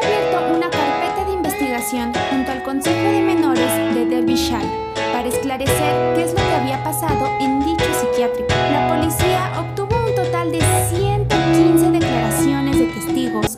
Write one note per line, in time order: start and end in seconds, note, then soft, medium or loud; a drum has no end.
0.01 0.53 C#3 medium
0.01 0.55 E3 medium
0.01 0.55 G#3 medium
0.01 0.55 B3 medium
0.01 0.56 E4 medium
0.01 0.73 B4 medium
0.54 0.71 C#3 soft
0.54 0.71 E3 soft
0.72 1.06 C#3 medium
0.72 1.08 E3 medium
0.72 1.08 G#3 medium
0.72 1.08 B3 medium
0.72 1.08 E4 medium
0.72 1.40 G#4 medium
1.07 1.36 C#3 soft
1.07 1.37 E3 medium
1.44 2.15 G#4 medium
1.60 1.77 C#3 soft
1.60 1.79 E3 soft
1.78 1.95 C#3 medium
1.78 1.97 E3 medium
1.96 2.12 C#3 soft
1.96 2.13 E3 soft
2.14 2.30 C#3 medium
2.14 2.32 E3 medium
2.14 2.32 G#3 medium
2.14 2.32 B3 medium
2.14 2.32 E4 medium
2.14 2.87 F#4 medium
2.31 2.47 C#3 soft
2.31 2.50 E3 soft
2.49 2.77 C#3 soft
2.49 2.78 E3 medium
2.85 3.36 A2 medium
2.85 3.38 E3 medium
2.85 3.38 A3 medium
2.85 3.38 C#4 medium
2.85 3.52 E4 medium
2.85 3.38 E4 medium
3.37 3.54 A2 soft
3.37 3.54 E3 soft
3.55 3.89 A2 medium
3.55 3.91 E3 medium
3.55 3.91 A3 medium
3.55 3.91 C#4 medium
3.55 4.27 E4 medium
3.55 3.91 E4 medium
3.90 4.19 A2 soft
3.90 4.20 E3 medium
4.27 4.63 C#4 medium
4.43 4.59 A2 soft
4.43 4.62 E3 soft
4.60 4.89 A2 medium
4.60 4.90 E3 medium
4.60 5.33 A4 medium
4.96 5.12 A2 medium
4.96 5.14 E3 medium
4.96 5.14 A3 medium
4.96 5.14 C#4 medium
4.96 5.15 E4 medium
5.13 5.30 A2 soft
5.13 5.32 E3 soft
5.31 5.60 A2 soft
5.31 5.61 E3 medium
5.31 5.43 B4 medium
5.66 6.34 E1 medium
5.66 6.18 E2 medium
5.66 6.19 B2 medium
5.66 6.20 E3 medium
5.66 6.20 G#3 medium
5.66 6.20 B3 medium
5.66 6.20 E4 medium
5.66 6.39 B4 medium
5.66 kick medium
6.19 6.36 E2 soft
6.19 6.36 B2 soft
6.19 6.37 E3 soft
6.37 8.10 E1 medium
6.37 6.54 E2 medium
6.37 6.55 B2 medium
6.37 6.55 E3 medium
6.37 6.56 G#3 medium
6.37 6.56 B3 medium
6.37 6.56 E4 medium
6.37 7.09 G#4 medium
6.37 kick loud
6.55 6.71 E2 soft
6.55 6.72 B2 soft
6.72 7.01 E2 soft
6.72 7.01 B2 soft
6.72 7.02 E3 medium
7.09 7.80 G#4 medium
7.09 kick medium
7.25 7.42 E2 soft
7.25 7.43 B2 soft
7.25 7.44 E3 soft
7.43 7.59 E2 soft
7.43 7.61 B2 medium
7.43 7.62 E3 medium
7.61 7.77 E2 soft
7.61 7.77 B2 soft
7.61 7.78 E3 soft
7.78 7.94 E2 medium
7.78 7.96 B2 medium
7.78 7.96 E3 medium
7.78 7.97 G#3 medium
7.78 7.97 B3 medium
7.78 7.97 E4 medium
7.78 8.51 B4 medium
7.78 kick medium
7.95 8.12 E2 soft
7.95 8.14 B2 soft
7.95 8.15 E3 soft
8.14 8.42 E2 medium
8.14 8.43 B2 medium
8.14 8.43 E3 medium
8.49 8.98 E1 medium
8.49 9.00 E2 medium
8.49 9.02 B2 medium
8.49 9.02 E3 medium
8.49 9.02 G#3 medium
8.49 9.03 B3 medium
8.49 9.03 E4 medium
8.49 9.20 G#4 medium
8.49 kick medium
9.02 9.18 E1 medium
9.02 9.18 E2 soft
9.02 9.19 B2 soft
9.02 9.19 E3 soft
9.19 9.86 E1 medium
9.19 9.35 E2 medium
9.19 9.36 B2 medium
9.19 9.38 E3 medium
9.19 9.38 G#3 medium
9.19 9.38 B3 medium
9.19 9.38 E4 medium
9.19 9.92 G#4 medium
9.19 kick medium
9.37 9.53 E2 soft
9.37 9.54 B2 soft
9.54 9.83 E2 soft
9.54 9.83 B2 medium
9.54 9.84 E3 soft
9.90 10.57 E1 medium
9.90 10.93 B4 medium
9.90 kick medium
10.06 10.23 E2 soft
10.06 10.24 B2 soft
10.06 10.25 E3 soft
10.24 10.53 E2 medium
10.24 10.54 B2 medium
10.24 10.54 E3 medium
10.60 10.93 G#1 medium
10.60 10.75 E2 medium
10.60 10.77 B2 medium
10.60 10.78 E3 medium
10.60 10.78 G#3 medium
10.60 10.79 B3 medium
10.60 10.79 E4 medium
10.60 kick medium
10.77 10.93 E2 soft
10.77 10.94 B2 soft
10.77 10.95 E3 soft
10.94 11.28 B1 medium
10.94 11.23 E2 medium
10.94 11.24 B2 medium
10.94 11.24 E3 medium
11.30 11.98 C#2 medium
11.30 11.82 C#3 medium
11.30 11.84 E3 medium
11.30 11.84 G#3 medium
11.30 11.84 B3 medium
11.30 11.85 E4 medium
11.30 12.05 E4 medium
11.30 kick medium
11.84 11.99 C#3 soft
11.84 12.00 E3 soft
12.01 13.47 C#2 medium
12.01 12.35 C#3 medium
12.01 12.37 E3 medium
12.01 12.37 G#3 medium
12.01 12.37 B3 medium
12.01 12.38 E4 medium
12.01 12.38 F#4 medium
12.01 kick loud
12.36 12.65 C#3 medium
12.36 12.66 E3 soft
12.36 12.72 E4 medium
12.73 13.08 E4 loud
12.73 kick loud
12.89 13.06 C#3 soft
12.89 13.08 E3 soft
13.07 13.23 C#3 soft
13.07 13.25 E3 medium
13.07 13.43 F#4 medium
13.24 13.41 C#3 soft
13.24 13.42 E3 soft
13.42 13.47 C#3 medium
13.42 13.47 E3 medium
13.42 13.47 G#3 medium
13.42 13.47 B3 medium
13.42 13.47 E4 medium
13.42 13.47 G#4 medium
13.42 kick medium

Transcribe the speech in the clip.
abierto una carpeta de investigación junto al Consejo de Menores de Derbyshire para esclarecer qué es lo que había pasado en dicho psiquiátrico. La policía obtuvo un total de 115 declaraciones de testigos,